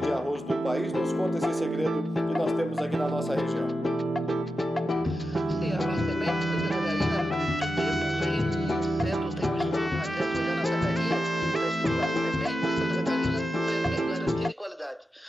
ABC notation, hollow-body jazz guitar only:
X:1
M:4/4
L:1/16
Q:"Swing 16ths" 1/4=99
K:Clyd
V:1 name="Hollow-body jazz guitar"
[E,EGAd] z2 [E,EGAe]3 [E,EGAc]3 [E,EGAd]3 [E,EGAd] z [E,EGAd]2 | [E,EGAd] z2 [E,EGAe]3 [E,EGAc]3 [E,EGAd]3 [E,EGAd] z [E,EGAd]2 | [E,EFGd] z2 [E,EFGe]3 [E,EFGB]3 [E,EFGd]3 [E,EFGd] z [E,EFGd]2 | [E,EFGd] z2 [E,EFGe]3 [E,EFGB]3 [E,EFGd]3 [E,EFGd] z [E,EFGd]2 |
[E,EGAd] z2 [E,EGAe]3 [E,EGAc]3 [E,EGAd]3 [E,EGAd] z [E,EGAd]2 | [E,EGAd] z2 [E,EGAe]3 [E,CEGA]3 [E,EGAd]3 [E,EGAd] z [E,EGAd]2 |]